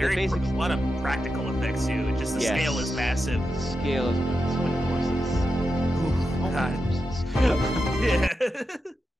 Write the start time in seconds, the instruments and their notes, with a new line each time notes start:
Already playing: double bass section C2, sub bass C2, tuba C2, cello section C3, ambient pad G3 C4 G4 D#5, trombone section G3 D#4, viola section C4, violin section G4 D#5, sub drop
0.04 analog synth bass C2, taiko
0.29 analog synth bass C2
0.54 analog synth bass C3
0.79 analog synth bass C2
1.04 analog synth bass C2
1.30 analog synth bass C2
1.55 analog synth bass C2
1.80 analog synth bass C2
2.06 analog synth bass C2
2.31 analog synth bass C2
2.56 analog synth bass C3
2.81 analog synth bass C2
3.07 analog synth bass C2
3.31 sub bass F1, double bass section F1, tuba F1, analog synth bass F2, cello section F2, trombone section F3 C4, ambient pad A3 C4 F4 F5, viola section C4, violin section A4 F5, taiko
3.57 analog synth bass F2
3.82 analog synth bass F2
4.07 analog synth bass F2
4.33 analog synth bass F2
4.58 analog synth bass F3
4.83 analog synth bass F2
5.09 analog synth bass F2
5.33 analog synth bass F2, taiko
5.59 analog synth bass F2
5.84 analog synth bass F2
6.09 analog synth bass F2, taiko
6.34 analog synth bass F2
6.60 analog synth bass F3, taiko high
6.85 analog synth bass F2, taiko low-mid
7.10 analog synth bass F2, taiko low
7.35 double bass section C2, sub bass C2, tuba C2, analog synth bass C2, trombone section C3 G3, ambient pad G3 C4 G4 D#5, viola section C4 D#4, french horn section C4 D#4, violin section G4 C5 C6, cello section A4, taiko, impact
7.60 analog synth bass C2, viola section C4 D#4, violin section G4 C5, taiko mid
7.85 double bass section C2, tuba C2, analog synth bass C3, viola section C4 D#4, violin section G4 C5, cello section G4, taiko mid
8.10 analog synth bass C2, viola section C4 D#4, violin section G4 C5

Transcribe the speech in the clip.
Very basic a lot of practical effects too. It just the Yes. scale is massive. the scale is I mean so many horses. Ooh, So many God. horses. Yeah.